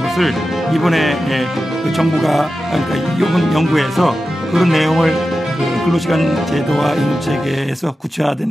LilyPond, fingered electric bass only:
\new Staff \with { instrumentName = "Fingered electric bass" } { \clef bass \time 4/4 \key f \minor \tempo 4 = 200 f,2 c,4 f,4 | c,2 g,4 c,4 | f,2 c,4 f,4 | c,2 g,4 c,4 |
f,2 c,4 f,4 | f,2 c,4 c,8 e,8 | f,,8 r2. r8 | }